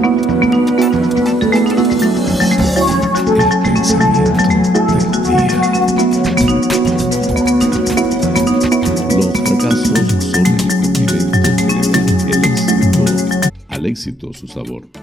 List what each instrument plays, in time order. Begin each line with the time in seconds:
Already playing: analog synth pad B3 F#4
0.03 marimba B3, synth stab B3 E4 F#4, analog synth pad B4, shaker
0.18 muted conga, shaker
0.29 low conga, shaker
0.42 marimba B3, high conga, shaker
0.53 marimba D#4, muted conga, shaker
0.68 shaker
0.78 marimba B3, synth stab B3 E4 F#4, shaker
0.92 muted conga, low conga, shaker
1.03 shaker
1.16 marimba B4, high conga, shaker
1.28 shaker
1.41 marimba A4, muted conga, high conga, shaker
1.52 marimba A3, synth stab B3 E4 G#4, shaker
1.66 marimba D#4, shaker
1.77 synth stab B3 E4 F#4, marimba E4, muted conga, shaker
1.91 high conga, shaker
2.02 marimba F#3, analog synth pad F#3 C#4 G#5, synth stab A3 E4 F#4, shaker
2.16 muted conga, shaker
2.27 low conga, shaker
2.40 marimba F#3, high conga, shaker
2.52 marimba A3, muted conga, shaker
2.66 shaker
2.76 marimba F#3, synth stab A3 E4 F#4, analog synth lead C#5, shaker
2.90 muted conga, low conga, shaker
3.02 shaker
3.15 marimba F#4, shaker
3.27 analog synth lead A4, high conga, shaker
3.40 marimba F#3, muted conga, shaker
3.51 marimba F#3, shaker
3.65 marimba A3, high conga, shaker
3.76 marimba C#4, muted conga, high conga, shaker
3.89 analog synth lead A4, high conga, shaker
4.00 marimba F#3, synth stab A3 E4 F#4, analog synth pad B3, shaker
4.14 muted conga, shaker
4.25 low conga, shaker
4.39 marimba F#3, high conga, shaker
4.50 marimba A3, muted conga, shaker
4.64 shaker
4.74 marimba F#3, synth stab A3 E4 F#4, analog synth lead A4, shaker
4.88 muted conga, low conga, shaker
5.00 shaker
5.13 marimba F#4, high conga, shaker
5.24 analog synth lead F#4, shaker
5.38 marimba F#3, muted conga, high conga, shaker
5.49 marimba F#3, analog synth lead F#4, shaker
5.62 marimba A3, shaker
5.73 marimba C#4, muted conga, shaker
5.88 high conga, shaker
5.98 marimba B3, synth stab B3 E4 F#4, analog synth pad F#4 C#5, shaker
6.13 muted conga, shaker
6.24 low conga, shaker
6.37 marimba B3, high conga, shaker
6.48 marimba D#4, muted conga, shaker
6.62 shaker
6.73 marimba B3, synth stab B3 E4 F#4, shaker
6.86 muted conga, low conga, shaker
6.98 shaker
7.11 marimba B4, shaker
7.22 high conga, shaker
7.36 marimba B3, muted conga, shaker
7.47 marimba B3, shaker
7.61 marimba D#4, high conga, shaker
7.72 marimba F#4, muted conga, high conga, shaker
7.86 high conga, shaker
7.97 synth stab B3 E4 F#4, marimba B3, shaker
8.11 muted conga, shaker
8.22 low conga, shaker
8.36 marimba B3, high conga, shaker
8.47 marimba D#4, muted conga, shaker
8.61 shaker
8.71 synth stab B3 E4 F#4, marimba B3, shaker
8.86 muted conga, low conga, shaker
8.97 shaker
9.10 marimba B4, high conga, shaker
9.21 shaker
9.35 marimba B3, muted conga, high conga, shaker
9.46 marimba B3, shaker
9.60 marimba D#4, shaker
9.71 marimba F#4, muted conga, shaker
9.85 high conga, shaker
9.95 marimba F#3, analog synth pad F#3 C#4 G#4, synth stab A3 E4 F#4, closed hi-hat, mid tom, shaker
10.09 closed hi-hat, mid tom, shaker
10.21 shaker
10.34 marimba F#3, shaker
10.45 marimba A3, closed hi-hat, mid tom, shaker
10.59 closed hi-hat, shaker
10.70 marimba F#3, synth stab A3 E4 F#4, shaker
10.84 shaker
10.95 closed hi-hat, mid tom, shaker
11.08 marimba F#4, closed hi-hat, shaker
11.20 shaker
11.33 marimba F#3, mid tom, shaker
11.44 marimba F#3, closed hi-hat, mid tom, shaker
11.58 marimba A3, closed hi-hat, shaker
11.69 marimba C#4, shaker
11.83 shaker
11.94 marimba F#3, synth stab A3 E4 F#4, closed hi-hat, mid tom, shaker
12.08 closed hi-hat, mid tom, shaker
12.19 shaker
12.33 marimba F#3, shaker
12.44 marimba A3, closed hi-hat, mid tom, shaker
12.57 closed hi-hat, shaker
12.68 marimba F#3, synth stab A3 E4 F#4, shaker
12.82 mid tom, shaker
12.93 closed hi-hat, mid tom, shaker
13.07 marimba F#4, closed hi-hat, shaker
13.18 shaker
13.31 marimba F#3, shaker
13.42 marimba F#3, closed hi-hat, mid tom, shaker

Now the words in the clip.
El pensamiento del día. Los fracasos son el condimento que le dan el éxito al éxito su sabor.